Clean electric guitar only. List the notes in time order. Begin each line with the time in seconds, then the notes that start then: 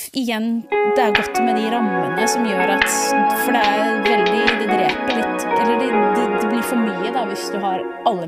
0.72 G#4
1.34 F#4
2.18 A4
2.60 A4
4.05 G#4
4.69 F#4
5.51 A#4
5.93 G#4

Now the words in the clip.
igjen Det er godt med de rammene som gjør at For det er veldig Det dreper litt Eller det, det, det blir for mye da hvis du har alle